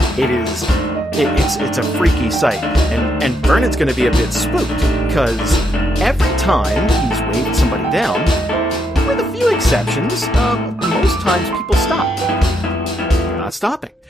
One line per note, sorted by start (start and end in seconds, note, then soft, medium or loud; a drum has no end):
0.00 0.66 E2 medium
0.00 kick medium
0.00 snare loud
0.00 closed hi-hat medium
0.22 0.48 C3 medium
0.22 0.48 A#3 medium
0.22 0.48 E4 medium
0.22 0.48 A4 medium
0.46 snare medium
0.62 snare medium
0.68 0.97 F2 medium
0.68 1.35 F2 medium
0.68 0.97 D#3 medium
0.68 0.98 A3 medium
0.68 0.98 D4 medium
0.68 0.92 C5 medium
0.68 kick medium
0.68 snare soft
0.68 closed hi-hat medium
0.95 1.16 D#5 medium
1.12 1.34 A3 medium
1.12 1.35 D4 medium
1.12 1.35 D#4 medium
1.12 1.35 G4 medium
1.12 muted clean electric guitar stroke soft
1.12 snare soft
1.12 closed hi-hat medium
1.18 1.39 F5 medium
1.25 1.44 F2 medium
1.25 1.44 D#3 medium
1.25 1.44 A3 medium
1.25 1.44 D4 medium
1.36 2.04 G2 medium
1.36 1.41 F#5 medium
1.36 kick medium
1.36 snare loud
1.36 closed hi-hat medium
1.41 2.28 G5 medium
1.60 1.86 F2 medium
1.60 1.86 D#3 medium
1.60 1.86 A3 medium
1.60 1.85 D4 loud
1.81 2.03 A3 medium
1.81 2.04 D4 medium
1.81 2.04 D#4 medium
1.81 2.04 A4 medium
1.81 snare soft
1.81 closed hi-hat medium
1.94 2.05 F2 medium
1.94 2.06 D#3 medium
1.94 2.06 A3 medium
1.94 2.06 D4 medium
2.06 2.73 D#2 medium
2.06 2.35 F2 medium
2.06 2.35 D#3 medium
2.06 2.36 A3 medium
2.06 2.36 D4 medium
2.06 kick medium
2.06 snare soft
2.06 closed hi-hat medium
2.33 2.54 G5 medium
2.51 snare soft
2.51 closed hi-hat medium
2.56 2.76 F5 medium
2.63 2.82 F2 medium
2.63 2.82 D#3 medium
2.63 2.82 A3 medium
2.63 2.82 D4 loud
2.75 3.42 D2 medium
2.75 2.99 D#5 medium
2.75 kick medium
2.75 snare loud
2.75 closed hi-hat medium
2.97 3.23 F2 medium
2.97 3.23 D#3 medium
2.97 3.23 A3 medium
2.97 3.23 D4 medium
3.02 3.67 C5 medium
3.20 snare soft
3.20 closed hi-hat medium
3.43 4.11 C2 medium
3.43 3.73 F2 medium
3.43 3.73 D#3 medium
3.43 3.83 A3 medium
3.43 3.73 A3 medium
3.43 3.84 D4 medium
3.43 3.73 D4 medium
3.43 3.84 D#4 medium
3.43 3.84 G4 medium
3.43 kick medium
3.43 snare soft
3.43 closed hi-hat medium
3.88 muted clean electric guitar stroke soft
3.88 snare soft
3.88 closed hi-hat medium
4.00 4.20 F2 medium
4.00 4.20 D#3 medium
4.00 4.20 A3 medium
4.00 4.19 D4 medium
4.13 4.80 A#1 medium
4.13 kick medium
4.13 snare loud
4.13 closed hi-hat medium
4.35 4.61 F2 medium
4.35 4.61 D#3 medium
4.35 4.61 A3 medium
4.35 4.61 D4 medium
4.57 snare soft
4.57 closed hi-hat medium
4.69 4.81 F2 medium
4.69 4.81 D#3 medium
4.69 4.82 A3 medium
4.69 4.82 D4 medium
4.81 5.49 A1 medium
4.81 5.11 F2 medium
4.81 5.11 D#3 medium
4.81 5.21 A3 medium
4.81 5.11 A3 medium
4.81 5.22 D4 medium
4.81 5.11 D4 loud
4.81 5.22 D#4 medium
4.81 5.22 G4 medium
4.81 kick medium
4.81 snare soft
4.81 closed hi-hat medium
5.26 snare soft
5.26 closed hi-hat medium
5.39 5.58 F2 medium
5.39 5.58 D#3 medium
5.39 5.58 A3 loud
5.39 5.58 D4 loud
5.51 6.18 F1 medium
5.51 kick medium
5.51 snare loud
5.51 closed hi-hat medium
5.74 6.00 F2 medium
5.74 6.00 D#3 medium
5.74 5.99 A3 medium
5.74 5.99 D4 medium
5.95 snare soft
5.95 closed hi-hat medium
6.20 6.87 C2 medium
6.20 6.49 C3 medium
6.20 6.49 A#3 medium
6.20 6.49 E4 medium
6.20 6.50 A4 medium
6.20 kick medium
6.20 snare soft
6.20 closed hi-hat medium
6.24 6.45 C5 loud
6.48 6.68 D#5 medium
6.64 muted clean electric guitar stroke soft
6.64 snare soft
6.64 closed hi-hat medium
6.71 6.91 D#5 medium
6.76 6.96 C3 medium
6.76 6.96 A#3 medium
6.76 6.96 E4 medium
6.76 6.95 A4 medium
6.88 7.56 A1 medium
6.88 6.93 F#5 medium
6.88 kick medium
6.88 snare loud
6.88 closed hi-hat medium
6.93 7.81 G5 medium
7.11 7.38 C3 medium
7.11 7.37 A#3 medium
7.11 7.37 E4 loud
7.11 7.37 A4 medium
7.32 7.55 A#3 medium
7.32 7.55 D4 medium
7.32 7.56 E4 medium
7.32 7.56 A4 medium
7.32 snare soft
7.32 closed hi-hat medium
7.45 7.57 C3 medium
7.45 7.57 A#3 medium
7.45 7.58 E4 medium
7.45 7.58 A4 medium
7.57 7.99 D2 medium
7.57 7.87 C3 medium
7.57 7.87 A#3 medium
7.57 7.88 E4 medium
7.57 7.88 A4 medium
7.57 kick medium
7.57 snare soft
7.57 closed hi-hat medium
7.84 8.05 G5 medium
8.02 muted upright bass stroke soft
8.02 snare soft
8.02 closed hi-hat medium
8.08 8.29 D#5 medium
8.15 8.34 C3 medium
8.15 8.34 A#3 medium
8.15 8.34 E4 medium
8.15 8.34 A4 loud
8.26 8.94 E2 medium
8.26 kick medium
8.26 snare loud
8.26 closed hi-hat medium
8.31 8.51 D#5 medium
8.49 8.76 C3 medium
8.49 8.76 A#3 medium
8.49 8.75 E4 medium
8.49 8.94 E4 medium
8.49 8.75 A4 medium
8.49 9.19 C5 loud
8.71 snare soft
8.71 closed hi-hat medium
8.95 9.63 G2 medium
8.95 9.25 C3 medium
8.95 10.00 A#3 medium
8.95 9.25 A#3 medium
8.95 10.00 D4 medium
8.95 10.01 E4 medium
8.95 9.25 E4 medium
8.95 10.01 A4 medium
8.95 9.26 A4 medium
8.95 kick medium
8.95 snare soft
8.95 closed hi-hat medium
9.40 muted clean electric guitar stroke soft
9.40 snare soft
9.40 closed hi-hat medium
9.53 9.72 C3 medium
9.53 9.72 A#3 medium
9.53 9.72 E4 medium
9.53 9.72 A4 medium
9.65 10.32 A#2 medium
9.65 kick medium
9.65 snare loud
9.65 closed hi-hat medium
9.87 10.14 C3 medium
9.87 10.14 A#3 medium
9.87 10.14 E4 medium
9.87 10.13 A4 medium
10.09 snare soft
10.09 closed hi-hat medium
10.22 10.33 C3 medium
10.22 10.34 A#3 medium
10.22 10.34 E4 medium
10.22 10.34 A4 medium
10.34 11.02 A2 medium
10.34 10.63 C3 medium
10.34 10.64 A#3 medium
10.34 10.64 E4 medium
10.34 10.64 A4 medium
10.34 kick medium
10.34 snare medium
10.79 10.84 D#6 medium
10.79 snare medium
10.83 11.04 E6 loud
10.91 11.11 C3 medium
10.91 11.11 A#3 medium
10.91 11.11 E4 medium
10.91 11.10 A4 medium
11.03 11.45 F2 medium
11.03 11.28 D6 medium
11.03 kick medium
11.03 snare medium
11.26 11.53 C3 medium
11.26 11.52 A#3 medium
11.26 11.52 E4 medium
11.26 11.52 A4 medium
11.26 11.50 E6 medium
11.26 snare medium
11.48 muted upright bass stroke soft
11.53 11.74 C6 medium
11.71 12.01 G2 medium
11.71 12.40 G2 medium
11.71 12.02 F3 medium
11.71 12.12 B3 medium
11.71 12.02 B3 medium
11.71 12.12 E4 medium
11.71 12.02 E4 medium
11.71 12.13 F4 medium
11.71 12.13 A4 medium
11.71 kick medium
11.71 snare soft
11.71 closed hi-hat medium
11.71 crash medium
11.76 11.97 A5 medium
11.99 12.20 G5 medium
12.17 muted clean electric guitar stroke soft
12.17 snare soft
12.17 closed hi-hat medium
12.21 13.52 B4 medium
12.21 13.52 G5 loud
12.29 12.49 G2 medium
12.29 12.49 F3 medium
12.29 12.49 B3 medium
12.29 12.48 E4 medium
12.41 13.09 F2 medium
12.41 kick medium
12.41 snare loud
12.41 closed hi-hat medium
12.64 12.90 G2 medium
12.64 12.90 F3 medium
12.64 12.90 B3 medium
12.64 12.90 E4 medium
12.86 snare soft
12.86 closed hi-hat medium
12.98 13.09 G2 medium
12.98 13.10 F3 medium
12.98 13.10 B3 medium
12.98 13.10 E4 medium
13.09 13.52 E2 medium
13.09 13.40 G2 medium
13.09 13.40 F3 medium
13.09 13.50 B3 medium
13.09 13.40 B3 medium
13.09 13.50 E4 medium
13.09 13.40 E4 medium
13.09 13.51 F4 medium
13.09 13.51 A4 medium
13.09 kick medium
13.09 snare soft
13.09 closed hi-hat medium